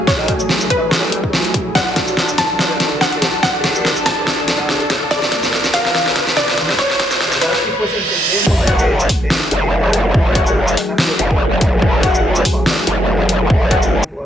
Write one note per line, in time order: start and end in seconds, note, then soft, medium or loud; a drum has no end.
0.00 7.59 F#3 medium
0.00 1.71 A3 medium
0.00 1.71 G#4 medium
0.00 riser medium
0.07 0.63 C#5 medium
0.07 kick loud
0.07 snare medium
0.28 kick loud
0.28 closed hi-hat medium
0.40 shaker soft
0.49 snare medium
0.61 shaker soft
0.70 1.68 B4 medium
0.70 kick medium
0.70 closed hi-hat medium
0.91 snare medium
1.12 closed hi-hat medium
1.24 kick medium
1.33 snare medium
1.45 closed hi-hat soft
1.54 kick loud
1.54 closed hi-hat medium
1.75 7.59 D4 medium
1.75 7.59 A4 medium
1.75 2.30 F#5 medium
1.75 kick loud
1.75 snare medium
1.96 kick loud
1.96 snare medium
1.96 closed hi-hat medium
2.08 shaker soft
2.17 snare medium
2.28 shaker medium
2.38 2.93 A5 medium
2.38 kick medium
2.38 snare medium
2.38 open hi-hat medium
2.59 snare medium
2.80 snare medium
2.80 closed hi-hat medium
3.01 3.35 F#5 medium
3.01 snare medium
3.12 closed hi-hat soft
3.22 snare medium
3.22 closed hi-hat medium
3.43 3.98 F#5 loud
3.43 kick loud
3.43 snare medium
3.64 kick loud
3.64 snare medium
3.64 closed hi-hat medium
3.75 shaker medium
3.85 snare medium
3.96 shaker medium
4.06 5.03 A5 medium
4.06 kick medium
4.06 snare medium
4.06 open hi-hat medium
4.27 snare medium
4.48 snare medium
4.48 closed hi-hat medium
4.59 kick medium
4.69 snare medium
4.80 closed hi-hat soft
4.90 kick loud
4.90 snare medium
4.90 closed hi-hat medium
5.11 5.66 D5 loud
5.11 kick loud
5.11 snare medium
5.22 snare medium
5.32 kick loud
5.32 snare medium
5.32 closed hi-hat medium
5.43 snare medium
5.43 shaker medium
5.53 snare medium
5.64 snare medium
5.64 shaker medium
5.74 6.29 F5 medium
5.74 kick medium
5.74 snare medium
5.74 open hi-hat loud
5.85 snare medium
5.95 snare loud
6.06 snare medium
6.16 snare loud
6.16 closed hi-hat medium
6.27 snare medium
6.37 6.70 D5 medium
6.37 snare loud
6.48 snare medium
6.48 closed hi-hat soft
6.58 snare loud
6.58 closed hi-hat medium
6.69 snare medium
6.79 7.34 C#5 loud
6.79 kick loud
6.79 snare loud
6.90 snare medium
7.00 kick loud
7.00 snare loud
7.00 closed hi-hat medium
7.11 snare medium
7.11 shaker medium
7.21 snare loud
7.32 snare medium
7.32 shaker medium
7.41 8.39 B4 loud
7.41 kick medium
7.41 snare loud
7.41 open hi-hat loud
7.53 snare medium
7.63 reverse cymbal medium
8.46 9.08 F#1 medium
8.46 14.05 F#3 medium
8.46 14.05 A3 medium
8.46 14.05 G#4 medium
8.46 kick loud
8.46 crash loud
8.46 sub drop medium
8.67 8.75 F#4 medium
8.67 8.75 C#5 medium
8.67 8.75 F#5 medium
8.67 kick loud
8.67 closed hi-hat medium
8.79 8.85 F#4 medium
8.79 8.85 C#5 medium
8.79 8.85 F#5 medium
8.79 shaker soft
9.00 shaker soft
9.09 kick medium
9.09 open hi-hat loud
9.30 snare loud
9.51 10.13 F#1 loud
9.51 closed hi-hat medium
9.93 closed hi-hat medium
10.14 10.76 F#1 medium
10.14 kick loud
10.35 10.42 F#4 medium
10.35 10.42 C#5 medium
10.35 10.42 F#5 medium
10.35 kick loud
10.35 closed hi-hat medium
10.47 10.53 F#4 medium
10.47 10.53 C#5 medium
10.47 10.53 F#5 medium
10.47 shaker medium
10.68 shaker soft
10.77 open hi-hat medium
10.98 snare loud
11.19 11.81 F#1 loud
11.19 closed hi-hat medium
11.31 kick medium
11.61 kick loud
11.61 closed hi-hat medium
11.82 12.44 F#1 medium
11.82 kick loud
12.03 12.10 F#4 medium
12.03 12.10 C#5 medium
12.03 12.10 F#5 medium
12.03 kick loud
12.03 closed hi-hat medium
12.14 12.21 F#4 medium
12.14 12.21 C#5 medium
12.14 12.21 F#5 medium
12.14 shaker medium
12.35 shaker medium
12.45 kick medium
12.45 open hi-hat loud
12.66 snare loud
12.87 13.49 F#1 loud
12.87 closed hi-hat medium
13.29 closed hi-hat medium
13.50 14.05 F#1 loud
13.50 kick loud
13.71 13.78 F#4 medium
13.71 13.78 C#5 medium
13.71 13.78 F#5 medium
13.71 kick loud
13.71 closed hi-hat medium
13.82 shaker soft